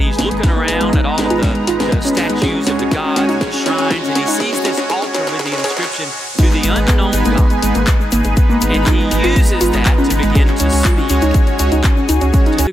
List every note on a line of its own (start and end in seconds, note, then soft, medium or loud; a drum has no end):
0.00 2.38 D#4 medium
0.00 5.85 G#4 medium
0.00 2.38 B4 medium
0.00 0.41 G#5 medium
0.00 riser medium
0.06 0.14 G#3 medium
0.19 0.28 G#1 medium
0.19 0.26 A#3 medium
0.19 snare medium
0.19 open hi-hat medium
0.31 0.41 G#1 medium
0.31 0.38 G#3 medium
0.31 closed hi-hat soft
0.43 1.15 G#3 medium
0.43 1.15 B3 medium
0.43 1.15 D#4 medium
0.43 1.15 B4 medium
0.43 2.40 A#5 medium
0.43 kick loud
0.43 snare medium
0.43 closed hi-hat medium
0.56 0.63 A#3 loud
0.68 0.78 G#1 medium
0.68 0.76 G#3 medium
0.68 open hi-hat loud
0.81 0.90 G#1 medium
0.81 0.88 G#3 medium
0.81 closed hi-hat medium
0.93 1.00 D#4 medium
0.93 kick loud
0.93 closed hi-hat medium
1.06 1.13 G#3 medium
1.18 1.27 G#1 loud
1.18 1.25 G#3 medium
1.18 2.39 G#3 medium
1.18 2.39 B3 medium
1.18 2.39 D#4 medium
1.18 2.39 B4 medium
1.18 snare medium
1.18 open hi-hat loud
1.30 1.40 G#1 medium
1.30 1.38 F4 medium
1.30 closed hi-hat medium
1.43 1.50 G#3 medium
1.43 kick loud
1.43 snare medium
1.43 closed hi-hat medium
1.55 1.62 G#3 medium
1.55 closed hi-hat soft
1.67 1.77 G#1 medium
1.67 1.75 F4 medium
1.67 open hi-hat loud
1.80 1.89 G#1 medium
1.80 1.87 G#3 medium
1.80 snare medium
1.80 closed hi-hat medium
1.92 2.00 G#3 medium
1.92 kick loud
1.92 closed hi-hat medium
2.05 2.12 C#4 medium
2.17 2.27 G#1 loud
2.17 2.24 G#3 medium
2.17 snare medium
2.17 open hi-hat loud
2.29 2.39 G#1 medium
2.29 2.37 G#3 medium
2.29 closed hi-hat soft
2.42 3.13 G#3 medium
2.42 3.13 C#4 medium
2.42 3.13 F#4 medium
2.42 5.86 F#4 medium
2.42 2.49 G#4 loud
2.42 3.13 C#5 medium
2.42 5.86 C#5 medium
2.42 5.86 G#5 medium
2.42 kick loud
2.42 snare medium
2.42 closed hi-hat medium
2.54 2.62 C#4 medium
2.66 2.76 C#2 medium
2.66 2.74 C#4 medium
2.66 snare medium
2.66 open hi-hat loud
2.79 2.89 C#2 medium
2.79 2.86 C#4 medium
2.79 closed hi-hat medium
2.91 2.99 F4 medium
2.91 kick loud
2.91 snare medium
2.91 closed hi-hat medium
3.04 3.11 C#4 medium
3.16 3.26 C#2 loud
3.16 3.39 G#3 medium
3.16 3.24 C#4 medium
3.16 3.39 C#4 medium
3.16 3.39 F#4 medium
3.16 3.39 C#5 medium
3.16 snare medium
3.16 open hi-hat loud
3.29 3.38 C#2 medium
3.29 3.36 D#4 medium
3.29 closed hi-hat soft
3.41 4.12 G#3 medium
3.41 4.12 C#4 medium
3.41 4.12 F#4 medium
3.41 3.48 G#4 medium
3.41 4.12 C#5 medium
3.41 kick loud
3.41 snare medium
3.41 closed hi-hat medium
3.53 3.61 C#4 medium
3.53 closed hi-hat soft
3.66 3.75 C#2 loud
3.66 3.73 C#4 medium
3.66 snare medium
3.66 open hi-hat loud
3.78 3.88 C#2 medium
3.78 3.85 C#4 medium
3.78 closed hi-hat medium
3.90 3.98 F4 medium
3.90 kick loud
3.90 snare medium
3.90 closed hi-hat medium
4.03 4.10 C#4 medium
4.15 4.25 C#2 medium
4.15 4.38 G#3 medium
4.15 4.23 C#4 medium
4.15 4.38 C#4 medium
4.15 4.38 F#4 medium
4.15 4.38 C#5 medium
4.15 snare medium
4.15 open hi-hat loud
4.28 4.37 C#2 medium
4.28 4.35 D#4 medium
4.28 closed hi-hat soft
4.40 4.88 G#3 medium
4.40 4.88 C#4 medium
4.40 4.88 F#4 medium
4.40 4.48 G#4 loud
4.40 4.88 C#5 medium
4.40 kick loud
4.40 snare medium
4.40 closed hi-hat medium
4.53 4.60 C#4 medium
4.53 snare medium
4.65 4.75 C#2 medium
4.65 4.72 C#4 medium
4.65 snare medium
4.65 open hi-hat loud
4.77 4.87 C#2 medium
4.77 4.85 C#4 medium
4.77 snare medium
4.77 closed hi-hat medium
4.90 5.37 G#3 medium
4.90 5.37 C#4 medium
4.90 5.37 F#4 medium
4.90 4.97 G#4 loud
4.90 5.37 C#5 medium
4.90 kick loud
4.90 snare loud
4.90 closed hi-hat medium
5.02 5.09 C#4 medium
5.02 snare medium
5.14 5.24 C#2 loud
5.14 5.22 C#4 medium
5.14 snare loud
5.14 open hi-hat loud
5.27 5.36 C#2 medium
5.27 5.34 C#4 medium
5.27 snare medium
5.27 closed hi-hat soft
5.39 5.62 G#3 medium
5.39 5.62 C#4 medium
5.39 5.62 F#4 medium
5.39 5.47 G#4 loud
5.39 5.62 C#5 medium
5.39 kick loud
5.39 snare loud
5.39 closed hi-hat medium
5.46 snare medium
5.52 5.59 C#4 medium
5.52 snare medium
5.52 closed hi-hat soft
5.58 snare medium
5.64 5.74 C#2 loud
5.64 5.87 G#3 medium
5.64 5.87 C#4 medium
5.64 5.87 F#4 medium
5.64 5.72 G#4 loud
5.64 5.87 C#5 medium
5.64 snare loud
5.64 open hi-hat loud
5.70 snare medium
5.77 5.86 C#2 medium
5.77 5.84 C#4 medium
5.77 snare medium
5.77 closed hi-hat soft
5.83 snare loud
6.38 7.10 G#3 medium
6.38 7.10 B3 medium
6.38 6.46 D#4 loud
6.38 7.10 D#4 medium
6.38 10.31 D#4 medium
6.38 10.31 G#4 medium
6.38 7.10 B4 medium
6.38 10.31 B4 medium
6.38 8.35 G#5 medium
6.38 kick loud
6.38 closed hi-hat medium
6.38 crash loud
6.38 shaker medium
6.51 6.58 G#3 medium
6.51 clap soft
6.51 shaker soft
6.63 6.73 G#1 medium
6.63 6.71 G#3 medium
6.63 open hi-hat loud
6.63 shaker medium
6.76 6.85 G#1 medium
6.76 6.83 G#3 medium
6.76 closed hi-hat medium
6.76 shaker soft
6.88 6.96 B3 medium
6.88 kick loud
6.88 clap loud
6.88 closed hi-hat medium
6.88 shaker medium
7.01 7.08 G#3 medium
7.01 shaker soft
7.13 7.23 G#1 loud
7.13 7.60 G#3 medium
7.13 7.20 G#3 medium
7.13 7.60 B3 medium
7.13 7.60 D#4 medium
7.13 7.60 B4 loud
7.13 open hi-hat loud
7.13 shaker medium
7.25 7.35 G#1 medium
7.25 7.33 A#3 medium
7.25 closed hi-hat medium
7.25 shaker soft
7.38 7.45 G#3 medium
7.38 kick loud
7.38 closed hi-hat medium
7.38 shaker medium
7.50 7.58 G#3 medium
7.50 closed hi-hat soft
7.50 shaker soft
7.62 7.72 G#1 loud
7.62 7.74 G#3 medium
7.62 7.70 G#3 medium
7.62 7.74 B3 medium
7.62 7.74 D#4 medium
7.62 7.74 B4 loud
7.62 open hi-hat loud
7.62 shaker loud
7.75 7.84 G#1 medium
7.75 7.82 A#3 medium
7.75 closed hi-hat medium
7.75 shaker soft
7.87 7.95 G#3 medium
7.87 kick loud
7.87 clap loud
7.87 closed hi-hat medium
7.87 shaker medium
8.00 8.07 G#3 medium
8.00 shaker soft
8.12 8.22 G#1 medium
8.12 8.19 A#3 medium
8.12 open hi-hat medium
8.12 shaker medium
8.24 8.34 G#1 medium
8.24 8.32 G#3 medium
8.24 closed hi-hat medium
8.24 shaker soft
8.37 8.44 G#3 medium
8.37 9.08 G#3 medium
8.37 9.08 B3 medium
8.37 9.08 D#4 medium
8.37 9.08 B4 loud
8.37 10.33 A#5 medium
8.37 kick loud
8.37 closed hi-hat medium
8.37 shaker medium
8.49 8.57 A#3 loud
8.49 shaker soft
8.61 8.71 G#1 medium
8.61 8.69 G#3 medium
8.61 open hi-hat loud
8.61 shaker loud
8.74 8.84 G#1 medium
8.74 8.81 G#3 medium
8.74 closed hi-hat medium
8.74 shaker soft
8.86 8.94 D#4 medium
8.86 kick loud
8.86 clap loud
8.86 closed hi-hat medium
8.86 shaker medium
8.99 9.06 G#3 medium
8.99 shaker soft
9.11 9.21 G#1 loud
9.11 10.32 G#3 medium
9.11 9.19 G#3 medium
9.11 10.32 B3 medium
9.11 10.32 D#4 medium
9.11 10.32 B4 medium
9.11 open hi-hat medium
9.11 shaker medium
9.24 9.33 G#1 medium
9.24 9.31 F4 medium
9.24 closed hi-hat medium
9.24 shaker soft
9.36 9.43 G#3 medium
9.36 kick loud
9.36 closed hi-hat medium
9.36 shaker medium
9.49 9.56 G#3 medium
9.49 closed hi-hat soft
9.49 shaker soft
9.61 9.71 G#1 loud
9.61 9.68 F4 medium
9.61 open hi-hat loud
9.61 shaker loud
9.73 9.83 G#1 medium
9.73 9.81 G#3 medium
9.73 clap soft
9.73 closed hi-hat medium
9.73 shaker soft
9.85 9.93 G#3 medium
9.85 kick loud
9.85 clap loud
9.85 closed hi-hat medium
9.85 shaker medium
9.98 10.05 C#4 medium
9.98 shaker soft
10.10 10.20 G#1 medium
10.10 10.18 G#3 medium
10.10 open hi-hat loud
10.10 shaker medium
10.23 10.32 G#1 medium
10.23 10.30 G#3 medium
10.23 closed hi-hat medium
10.23 shaker soft
10.35 11.07 G#3 medium
10.35 11.07 C#4 medium
10.35 12.67 F#4 medium
10.35 11.07 F#4 medium
10.35 10.43 G#4 loud
10.35 12.67 G#4 medium
10.35 11.07 C#5 medium
10.35 12.32 C#5 medium
10.35 12.67 G#5 medium
10.35 kick loud
10.35 closed hi-hat medium
10.35 shaker medium
10.48 10.55 C#4 medium
10.48 clap soft
10.48 shaker soft
10.59 10.70 C#2 medium
10.59 10.67 C#4 medium
10.59 open hi-hat loud
10.59 shaker medium
10.73 10.82 C#2 medium
10.73 10.80 C#4 medium
10.73 closed hi-hat soft
10.73 shaker soft
10.85 10.92 F4 medium
10.85 kick loud
10.85 clap loud
10.85 closed hi-hat medium
10.85 shaker medium
10.97 11.05 C#4 medium
10.97 shaker soft
11.09 11.19 C#2 loud
11.09 11.56 G#3 medium
11.09 11.17 C#4 medium
11.09 11.56 C#4 medium
11.09 11.56 F#4 medium
11.09 11.56 C#5 loud
11.09 open hi-hat loud
11.09 shaker loud
11.22 11.32 C#2 medium
11.22 11.29 D#4 medium
11.22 closed hi-hat medium
11.22 shaker soft
11.34 11.42 C#4 medium
11.34 kick loud
11.34 closed hi-hat medium
11.34 shaker medium
11.47 11.54 C#4 medium
11.47 closed hi-hat soft
11.47 shaker soft
11.59 11.69 C#2 loud
11.59 11.71 G#3 medium
11.59 11.67 C#4 medium
11.59 11.71 C#4 medium
11.59 11.71 F#4 medium
11.59 11.71 C#5 loud
11.59 open hi-hat loud
11.59 shaker loud
11.72 11.81 C#2 medium
11.72 11.79 D#4 loud
11.72 closed hi-hat medium
11.72 shaker soft
11.84 11.91 C#4 medium
11.84 kick loud
11.84 clap loud
11.84 closed hi-hat medium
11.84 shaker medium
11.97 12.04 C#4 medium
11.97 shaker soft
12.09 12.18 C#2 medium
12.09 12.16 D#4 medium
12.09 open hi-hat loud
12.09 shaker medium
12.21 12.31 C#2 medium
12.21 12.29 C#4 medium
12.21 closed hi-hat soft
12.21 shaker soft
12.33 12.67 G#3 medium
12.33 12.41 C#4 medium
12.33 12.67 C#4 medium
12.33 12.67 F#4 medium
12.33 12.67 B4 medium
12.33 12.67 C#5 loud
12.33 kick loud
12.33 closed hi-hat medium
12.33 shaker soft
12.46 12.53 D#4 loud
12.46 closed hi-hat soft
12.46 shaker soft
12.58 12.67 C#2 loud
12.58 12.66 C#4 medium
12.58 open hi-hat loud
12.58 shaker loud